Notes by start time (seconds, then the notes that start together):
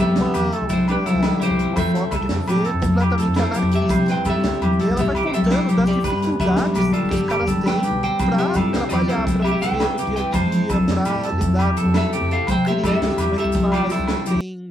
Already playing: C3 G3 C4 G4 E5 G5 C6
0.00 E4 A4 E5
0.08 G2
0.16 C2, snare, closed hi-hat, low conga
0.25 maracas
0.34 E2 G2 E4 G4, closed hi-hat, high conga, low conga, low agogo, maracas
0.45 low conga
0.52 C4 A4, closed hi-hat
0.61 C2
0.69 E4 C5, muted steel-string acoustic guitar stroke, kick, closed hi-hat, high conga, maracas
0.88 C4 D4 G4 B4, closed hi-hat, low agogo
0.97 A1, low conga
1.06 G3 E4 A4 C5, closed hi-hat, high conga, low conga, maracas
1.14 C2
1.23 snare, closed hi-hat, low agogo
1.27 C4
1.40 G2 E4 G4 C5, closed hi-hat, high conga, low conga, maracas
1.45 E4
1.50 C2
1.59 C4, closed hi-hat
1.69 low conga
1.76 F2 F3 A4 C5 E5 A5, kick, closed hi-hat, high conga, low agogo, maracas
1.84 F3, maracas
1.95 E4, snare, closed hi-hat
2.05 low conga
2.11 C2 C4 A4, kick, closed hi-hat, low agogo, maracas
2.20 C2
2.29 F2, muted steel-string acoustic guitar stroke, snare, closed hi-hat, low conga
2.40 maracas
2.47 A2 C3 G4 A4, closed hi-hat, high conga, low conga, low agogo, maracas
2.56 low conga
2.65 E4 A4, closed hi-hat
2.74 F2, low conga
2.82 F3, kick, closed hi-hat, high conga, maracas
2.92 low conga
2.99 E4 G4, closed hi-hat, low agogo
3.09 E2
3.18 C4 A4, closed hi-hat, high conga, low conga, maracas
3.27 F2
3.36 E4 C5, snare, closed hi-hat, low agogo
3.53 C3 G4 A4, closed hi-hat, high conga, low conga, maracas
3.62 F2
3.71 E4 G4, closed hi-hat
3.75 E5
3.81 low conga
3.89 C2 C3 G3 C4 E4 G4 C5 G5 C6, kick, closed hi-hat, high conga, low agogo, maracas
3.98 C3, maracas
4.08 C4 B4 G5, snare, closed hi-hat
4.17 low conga
4.25 G2 G3 E4 G4 A4, kick, closed hi-hat, high conga, low agogo, maracas
4.30 E5
4.35 G2
4.44 C2 C4, snare, closed hi-hat, low conga
4.54 maracas
4.61 E2 G2 E4 G4, closed hi-hat, high conga, low conga, low agogo
4.70 low conga, maracas
4.79 C4 A4, closed hi-hat
4.89 C2, low conga
4.97 C3 G4 E5, kick, closed hi-hat, high conga, maracas
5.07 low conga
5.15 C4 G4, closed hi-hat, low agogo
5.23 A1 E4, low conga
5.27 C5
5.33 G3 D4 G4 A4 E5, closed hi-hat, high conga, low conga, maracas
5.42 C2 E4
5.51 C4 E4 C5, snare, closed hi-hat, low agogo
5.69 G2 E4 G4, closed hi-hat, high conga, low conga, maracas
5.77 C2
5.87 C4 G4 D5, closed hi-hat
5.96 low conga
6.04 G1 G2 B4 A5 B5, kick, closed hi-hat, high conga, low agogo, maracas
6.12 G2
6.22 B3, snare, closed hi-hat, low conga, maracas
6.32 low conga, maracas
6.39 D2 G3 D4 G4 B4 E5, kick, closed hi-hat, high conga, low agogo, maracas
6.49 D2
6.57 G1 B3, snare, closed hi-hat, low conga
6.66 maracas
6.75 B1 D3 G4, closed hi-hat, high conga, low agogo, maracas
6.79 D4
6.86 low conga
6.93 B3 F4 A4 D5, closed hi-hat, maracas
7.03 G1, low conga, maracas
7.11 G2 G4 D5, kick, closed hi-hat, high conga, maracas
7.21 low conga
7.29 B3 G4, closed hi-hat, low conga, low agogo
7.39 E1
7.47 G3 D4 A4, kick, closed hi-hat, high conga, maracas
7.57 G1
7.65 B3 B4 G5, snare, closed hi-hat, high conga, low agogo
7.83 D3 D4 G4, closed hi-hat, low conga, maracas
7.91 B1
8.01 B3 C5 G5, closed hi-hat, low conga, maracas
8.19 C2 C3 G3 C4 E4 G4 C5 E5, kick, closed hi-hat, high conga, low agogo, maracas
8.29 C3
8.38 C4 G4 E5, snare, closed hi-hat
8.47 low conga
8.54 G2 G3 E4 F4 A4 D5, kick, closed hi-hat, high conga, low agogo, maracas
8.64 G2
8.73 C2 C4 E4 C5, snare, closed hi-hat, low conga
8.81 maracas
8.89 E2 G2 E4 F4 G4 D5, closed hi-hat, high conga, low agogo, maracas
9.01 low conga, maracas
9.08 C4 E4 A4 C5, closed hi-hat
9.17 C2, low conga
9.27 C3, kick, closed hi-hat, high conga, maracas
9.37 low conga
9.42 C4 G4 E5, closed hi-hat, low agogo
9.51 A1 G4 E5
9.61 G3 E4 A4 B4 G5, closed hi-hat, high conga, low conga, maracas
9.71 C2
9.80 C4, snare, closed hi-hat, low agogo
9.98 G2 E4 G4, closed hi-hat, low conga, maracas
10.07 C2
10.16 B4 G5, closed hi-hat
10.26 low conga
10.33 F2 F3 C5 A5, kick, closed hi-hat, high conga, low agogo, maracas
10.44 F3
10.52 E4, closed hi-hat
10.61 low conga
10.70 C2 C4 A4, kick, closed hi-hat, high conga, low agogo, maracas
10.78 C2
10.87 F2 E4, snare, closed hi-hat, low conga
10.96 maracas
11.05 A2 C3 G4 A4, closed hi-hat, low conga, low agogo, maracas
11.15 low conga, maracas
11.23 E4 A4, closed hi-hat
11.32 F2, low conga
11.41 F3, kick, closed hi-hat, high conga, maracas
11.52 low conga
11.59 E4 G4, closed hi-hat, low agogo
11.68 E2, low conga
11.77 C4 A4, closed hi-hat, high conga, low conga, maracas
11.85 F2
11.94 E4 A4 E5, snare, closed hi-hat, low agogo
12.13 C3 G4 A4, closed hi-hat, low conga, maracas
12.21 F2
12.31 E4 A4 F5, closed hi-hat
12.41 low conga
12.47 C2 C3 C5 E5 G5 C6, kick, closed hi-hat, high conga, low agogo, maracas
12.51 G5
12.57 C3
12.66 C4 G4 E5, closed hi-hat
12.77 low conga
12.83 G2 G3 E4 G4 A4 E5, kick, closed hi-hat, high conga, low agogo, maracas
12.92 G2
12.99 C2 C4, snare, closed hi-hat, low conga
13.11 maracas
13.17 E2 G2 E4 G4, closed hi-hat, high conga, low conga, low agogo, maracas
13.29 low conga
13.38 C4 G4 A4 E5, closed hi-hat
13.44 C2, low conga
13.52 C3, kick, closed hi-hat, high conga, maracas
13.64 low conga
13.72 F4 G4 D5, closed hi-hat, low agogo
13.81 A1, low conga
13.90 G3 E4 A4, closed hi-hat, high conga, maracas
13.94 C5
13.99 C2
14.08 C4, snare, closed hi-hat, low agogo
14.26 G2 E4 G4, closed hi-hat, high conga, low conga, maracas
14.35 D2